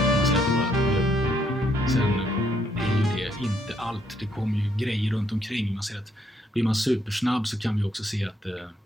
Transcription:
Already playing: C2 D#3 A#3 D4 F4 D5
0.00 D4
0.21 C2 D#3 F3 A#3 D4 F4
0.35 A#3 A#4
0.47 A#2 D#3
0.60 F3, muted fingered electric bass stroke
0.72 C2 D#3 G3 A#3 F4 G4, muted clean electric guitar stroke
0.87 G3
0.97 C2 F3
1.24 D3 D#3 A#3 D4 F4
1.49 C3, muted fingered electric bass stroke
1.62 C2 D3
1.74 D#3 A#3 D4 F4
1.87 C3 A#3 D4 F4
1.99 A#1 D#3 G#3 D#4 F4
2.25 D#3 G3 G#3 D#4 F4, muted fingered electric bass stroke
2.37 A#2 G#3 D#4 F4
2.52 F3
2.65 F3
2.75 A#1 D#3 G#3 D#4 F4
2.79 G3 G4
2.88 A#2 G3
3.02 F3 G#3 G#4
3.13 A#1
3.26 G#1 D3 D#3 G#3 A#3 D#4 F4
3.31 A#4
3.43 D4 D5
3.54 C3
3.65 A#1 D3
3.78 A#1 D#3 G#3 C4 D#4 F4 C5
3.91 C3 G#3 D#4 F4
4.03 C2 D#3 G3 A#3 D4 F4 A#4
4.29 C2 D#3 F3 D4 F4, muted clean electric guitar stroke
4.55 A#2 D#3
4.68 F3, muted fingered electric bass stroke
4.80 C2 D#3 A#3 D4 F4
4.94 G3
5.06 C2 F3
5.31 D3 D#3 A#3 D4 F4
5.56 C3, muted fingered electric bass stroke
5.70 C2 D3
5.83 D#3 A#3 D4 F4
5.96 C3 D3

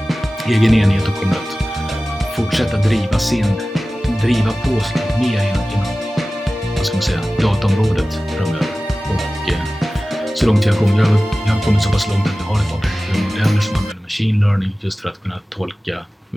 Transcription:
Already playing: A#3 D#4 G4 A#4 D#5 G5 D6
0.09 snare
0.24 kick, closed hi-hat
0.38 snare, closed hi-hat
0.53 closed hi-hat
0.68 D#2 A#3 D#4 G4, kick, closed hi-hat
0.73 A#4
0.84 closed hi-hat
0.99 closed hi-hat
1.16 closed hi-hat
1.32 snare
1.46 closed hi-hat
1.60 G5, muted fingered electric bass stroke, kick, closed hi-hat
1.75 D#2, closed hi-hat
1.89 D2, closed hi-hat
1.93 F5
2.06 closed hi-hat
2.20 D#5, kick, closed hi-hat
2.36 F2, closed hi-hat
2.53 D#2 D5, snare
2.68 closed hi-hat
2.83 A1 C5, snare, open hi-hat
2.97 closed hi-hat
3.11 A#1 A#3 C#4 F4 D5 A5, kick, closed hi-hat
3.16 C5
3.20 D4
3.28 closed hi-hat
3.43 A#4, closed hi-hat
3.60 closed hi-hat
3.74 A4, snare
3.89 closed hi-hat
4.04 muted fingered electric bass stroke, kick, closed hi-hat
4.19 A1, closed hi-hat
4.34 closed hi-hat
4.50 closed hi-hat
4.64 A1, kick, closed hi-hat
4.80 closed hi-hat
4.95 D5, snare
5.10 F5, kick, closed hi-hat
5.23 D5, closed hi-hat
5.39 closed hi-hat
5.54 A#1 A#3 D4 F5 A5, kick, closed hi-hat
5.59 C5
5.70 closed hi-hat
5.85 D5, closed hi-hat
6.01 closed hi-hat
6.17 snare
6.32 closed hi-hat
6.47 A#4, muted fingered electric bass stroke, kick, closed hi-hat
6.62 A#1, closed hi-hat
6.76 kick, closed hi-hat
6.93 C5, closed hi-hat
7.07 A4, muted fingered electric bass stroke, kick, closed hi-hat
7.23 A1, closed hi-hat
7.39 C2 D5, snare
7.53 A#4, closed hi-hat
7.68 A4, snare, closed hi-hat
7.84 D2, closed hi-hat
7.96 D#2 A#3 D#4 G4, kick, closed hi-hat
8.00 C#5 A#5
8.07 D5
8.13 closed hi-hat
8.28 A#4, snare, closed hi-hat
8.45 D5, closed hi-hat
8.61 snare
8.75 closed hi-hat
8.90 muted fingered electric bass stroke, kick, closed hi-hat
9.05 D2, closed hi-hat
9.19 closed hi-hat
9.35 closed hi-hat
9.50 D2, kick, closed hi-hat
9.65 closed hi-hat
9.81 F5, snare
9.95 kick, closed hi-hat
10.02 D#5
10.11 A#3 D#4 G4 D5, snare, closed hi-hat
10.22 C5
10.27 closed hi-hat
10.41 F2 A3 D#4 F4 A4 C5 F5 C6, kick, closed hi-hat
10.46 C5
10.56 closed hi-hat
10.71 snare, closed hi-hat
10.84 A4, closed hi-hat
11.04 snare
11.17 closed hi-hat
11.32 muted fingered electric bass stroke, kick, closed hi-hat
11.47 F2, closed hi-hat
11.62 D#2, closed hi-hat
11.79 closed hi-hat
11.93 kick, closed hi-hat
12.09 G2, closed hi-hat
12.26 snare
12.39 F2, closed hi-hat
12.54 D#2, snare, open hi-hat
12.69 closed hi-hat
12.83 F2 C5 C6, kick, crash, tambourine
12.99 closed hi-hat
13.14 G3 A3 D#4, snare, closed hi-hat, tambourine
13.30 muted fingered electric bass stroke, closed hi-hat, tambourine
13.44 snare, tambourine
13.60 closed hi-hat
13.75 kick, closed hi-hat, tambourine

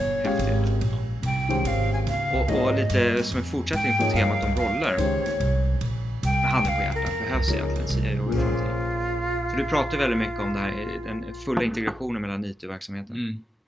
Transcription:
Already playing: C#5
0.00 G1
0.24 G#3 C#4 G4 C#5 F5, ride
0.39 G#1, hi-hat pedal, ride
0.67 ride
0.81 A#1, ride
1.22 C2 G5, hi-hat pedal, ride
1.49 D#3 G#3 C#4 G4 C5, ride
1.64 G#1 F5, hi-hat pedal, ride
1.94 G#5
2.07 C#2 F5, snare, ride
2.34 kick
2.48 G#2 F3 A#3 D#4 G#4 C#5 D#5, ride
2.90 G2, hi-hat pedal, ride
3.17 snare, ride
3.31 F2, ride
3.73 G#2 G5, hi-hat pedal, ride
3.99 F3 A#3 D#4 G#4 C#5, snare, ride
4.14 G2 F5, snare, hi-hat pedal
4.42 kick, ride
4.56 F2 F5, ride
4.84 C#5, ride
4.97 C#2 D#3 G#3 C#4 G4 C5, hi-hat pedal, ride
5.25 muted upright bass stroke, snare, ride
5.40 C2, ride
5.81 A#1, ride
6.23 C2 G5, hi-hat pedal, ride
6.50 ride
6.64 C#2, hi-hat pedal, ride
6.69 F5
6.92 A#4, ride
7.06 F2, ride
7.34 kick
7.48 C#2 F3 A#3 D#4 G#4 C#5, hi-hat pedal, ride
7.76 ride
7.89 C2, ride
8.26 A#2 A#3
8.31 A#1 C#4 F4 G#4, kick, crash
8.38 C5
8.59 cymbal swell

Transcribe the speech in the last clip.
Häftigt. Ja. Och, och, lite som en fortsättning på temat om roller. Med handen på hjärtat, behövs mm. egentligen en CIO i framtiden? För du pratar väldigt mycket om det här, den fulla integrationen mellan IT och verksamheten. Mm.